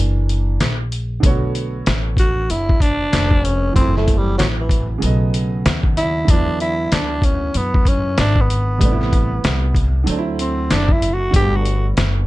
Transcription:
0.00 0.57 F#1 medium
0.00 0.57 E3 medium
0.00 0.57 A#3 medium
0.00 0.57 D4 medium
0.29 closed hi-hat medium
0.60 1.21 A#1 loud
0.60 snare loud
0.60 closed hi-hat medium
0.92 closed hi-hat medium
1.20 1.83 B1 medium
1.20 3.70 D3 medium
1.20 3.71 A3 medium
1.20 kick loud
1.20 closed hi-hat loud
1.24 3.72 B3 medium
1.24 3.74 F#4 medium
1.24 3.73 C#5 medium
1.55 closed hi-hat medium
1.86 2.47 A1 loud
1.86 snare loud
1.86 closed hi-hat medium
2.17 2.52 F#4 medium
2.17 kick medium
2.17 closed hi-hat medium
2.50 3.10 F#1 loud
2.50 2.83 E4 loud
2.50 closed hi-hat loud
2.69 kick loud
2.80 3.46 D4 loud
2.80 kick medium
2.80 closed hi-hat medium
3.13 3.73 F1 medium
3.13 snare loud
3.13 closed hi-hat medium
3.31 kick medium
3.45 3.75 C#4 medium
3.45 closed hi-hat medium
3.72 4.36 F#1 loud
3.72 4.98 E3 medium
3.72 4.99 F#3 medium
3.72 5.00 A3 medium
3.72 3.95 C4 loud
3.72 kick loud
3.72 closed hi-hat medium
3.78 5.01 C4 medium
3.78 5.02 E4 medium
3.96 4.19 A3 medium
3.96 snare soft
4.08 kick medium
4.08 closed hi-hat medium
4.18 4.37 G3 medium
4.38 5.00 A1 medium
4.38 4.48 F#3 medium
4.38 snare loud
4.38 closed hi-hat loud
4.60 4.90 E3 medium
4.69 kick medium
4.69 closed hi-hat medium
4.98 6.24 C#3 medium
4.98 6.25 F#3 medium
4.98 6.26 A3 medium
4.98 closed hi-hat medium
5.03 5.63 B1 loud
5.03 6.27 B3 medium
5.03 6.28 D#5 medium
5.34 closed hi-hat medium
5.66 6.26 D#2 loud
5.66 snare loud
5.66 closed hi-hat medium
5.83 kick loud
5.97 6.32 E4 loud
5.97 closed hi-hat medium
6.25 6.89 E2 loud
6.25 8.75 D3 medium
6.25 8.76 F#3 medium
6.25 kick loud
6.25 closed hi-hat loud
6.29 8.77 E3 medium
6.29 8.78 B3 medium
6.29 6.61 D4 loud
6.29 8.79 E4 medium
6.60 6.95 E4 loud
6.60 closed hi-hat medium
6.92 7.52 D2 medium
6.92 7.26 D4 loud
6.92 snare loud
6.92 closed hi-hat medium
7.22 7.58 C#4 medium
7.22 kick loud
7.22 closed hi-hat medium
7.54 8.15 F#2 medium
7.54 7.89 B3 medium
7.54 closed hi-hat medium
7.74 kick loud
7.85 8.19 C#4 medium
7.85 kick medium
7.85 closed hi-hat medium
8.18 8.78 G#1 loud
8.18 8.42 D4 loud
8.18 snare loud
8.18 closed hi-hat medium
8.36 kick medium
8.41 9.98 B3 medium
8.50 closed hi-hat medium
8.78 9.41 A1 loud
8.78 10.03 C3 medium
8.78 10.04 G3 medium
8.78 10.05 A3 medium
8.78 kick loud
8.78 closed hi-hat loud
8.83 10.06 B3 medium
8.83 8.91 D4 medium
8.92 10.11 E4 medium
9.01 snare soft
9.13 kick loud
9.13 closed hi-hat medium
9.44 10.05 C2 medium
9.44 snare loud
9.44 closed hi-hat medium
9.75 kick medium
9.75 closed hi-hat medium
10.04 11.29 D3 medium
10.04 11.31 F#3 medium
10.04 closed hi-hat loud
10.08 10.68 D2 loud
10.08 11.32 A3 medium
10.08 11.33 C4 medium
10.08 10.17 D4 medium
10.18 11.37 E4 medium
10.39 10.73 C4 medium
10.39 closed hi-hat medium
10.70 11.31 F#1 medium
10.70 10.94 D4 loud
10.70 snare loud
10.70 closed hi-hat medium
10.88 11.15 E4 medium
10.88 kick medium
11.02 closed hi-hat medium
11.13 11.34 F#4 medium
11.31 11.94 G1 loud
11.31 12.26 D3 medium
11.31 12.26 G3 medium
11.31 12.26 A3 medium
11.31 kick loud
11.31 closed hi-hat loud
11.36 12.26 B3 medium
11.36 12.26 F#4 medium
11.36 11.58 G4 loud
11.56 11.87 F#4 medium
11.65 closed hi-hat medium
11.97 12.26 F#1 loud
11.97 snare loud
11.97 closed hi-hat medium

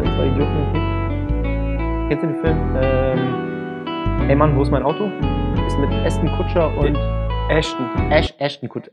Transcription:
0.00 0.29 E3 medium
0.00 0.30 G#3 medium
0.00 2.41 B4 medium
0.00 4.13 F#5 medium
0.00 2.43 G#5 medium
0.00 2.43 E6 medium
0.04 1.25 F#1 loud
0.04 0.30 A3 medium
0.04 0.31 C#4 medium
0.04 0.31 F#4 medium
0.04 0.40 A4 loud
0.37 1.36 E3 medium
0.37 1.36 G#3 medium
0.37 1.37 A3 medium
0.37 1.37 C#4 medium
0.37 1.38 F#4 medium
0.37 0.74 G#4 medium
0.75 1.06 E4 medium
1.10 1.44 D4 medium
1.29 2.07 A1 medium
1.44 1.78 C#4 medium
1.79 2.43 E4 medium
2.44 3.04 E1 medium
2.44 3.03 E3 medium
2.44 3.03 G3 medium
2.44 4.16 G3 medium
2.44 3.04 B3 medium
2.44 3.04 D4 medium
2.44 3.05 F#4 medium
2.44 4.16 E5 medium
2.83 3.13 G4 medium
3.12 4.11 E3 medium
3.12 4.12 G3 medium
3.12 4.12 B3 medium
3.12 4.13 D4 medium
3.12 4.13 F#4 medium
3.17 3.28 G4 medium
3.28 3.86 F#4 medium
3.87 4.20 E4 medium
4.06 4.16 G1 medium
4.17 4.77 B1 medium
4.17 4.25 C#3 medium
4.17 7.93 A3 medium
4.17 5.04 A3 medium
4.17 5.04 B3 medium
4.17 4.90 D4 medium
4.17 5.54 C#5 medium
4.17 5.05 C#5 medium
4.17 5.54 B5 medium
4.22 5.07 D3 medium
4.22 5.05 F#4 medium
4.89 5.20 F#4 medium
5.19 5.51 F1 medium
5.19 5.46 D3 medium
5.19 5.47 A3 medium
5.19 5.47 B3 medium
5.19 5.48 C#4 medium
5.19 5.48 G#4 medium
5.23 5.54 G#4 medium
5.54 6.76 F#1 loud
5.54 5.81 F#3 medium
5.54 5.82 A3 medium
5.54 5.82 C#4 medium
5.54 5.82 E4 medium
5.54 5.83 G#4 medium
5.54 8.27 F#5 medium
5.54 7.94 G#5 medium
5.54 7.94 E6 medium
5.58 5.89 B4 medium
5.87 6.87 F#3 medium
5.87 5.97 G#3 medium
5.87 6.88 C#4 medium
5.87 6.88 E4 medium
5.87 6.89 G#5 medium
5.92 6.90 A3 medium
5.92 6.26 A4 medium
6.27 6.60 G#4 medium
6.61 6.94 A4 medium
6.81 7.59 A1 medium
6.95 7.30 C#5 loud
7.30 7.64 B4 loud
7.65 7.99 E4 medium
7.94 8.27 E1 loud
7.94 8.04 F#3 medium
7.94 8.27 B3 medium
7.94 8.27 D4 medium
7.94 8.27 E4 medium
7.94 8.27 F#4 medium
7.94 8.27 D5 medium
7.94 8.27 E5 medium
7.94 8.27 E6 medium
7.99 8.27 G3 medium
7.99 8.27 F#4 medium

